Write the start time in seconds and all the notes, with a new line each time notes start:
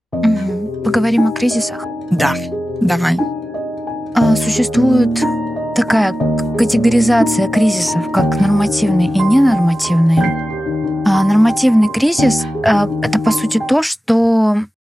0.12 F2 D#5
0.48 G#4
0.66 C3
0.82 C3
1.17 D#4 G#5
1.51 D#5
1.83 G#5
2.18 F2 D#5
2.52 G#4
2.68 C3
2.84 C3
3.18 D#4 G#5
3.54 D#5
3.87 G#5
4.21 D#2 D#5
4.56 G#4
4.74 A#2
4.90 A#2
5.21 D#4 A#5
5.56 D#5
5.88 A#5
6.20 D#2 D#5
6.54 G#4
6.72 A#2
6.87 A#2
7.20 D#4 A#5
7.54 D#5
7.87 A#5
8.18 D#2 G5
8.52 G4
8.67 D#3
8.87 D#3
9.19 C6
9.52 G5
9.84 C6
10.17 D#2 G5 G6
10.24 C7
10.50 G4
10.66 D#3
10.84 D#3
11.14 C6
11.49 G5
11.83 C6
12.18 D#2 G5
12.55 G#4
12.72 D#3
12.90 D#3
13.26 C6
13.60 G5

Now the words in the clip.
Угу. Поговорим о кризисах. Да, давай. А, существует такая категоризация кризисов как нормативные и ненормативные. А нормативный кризис а,— это, по сути, то, что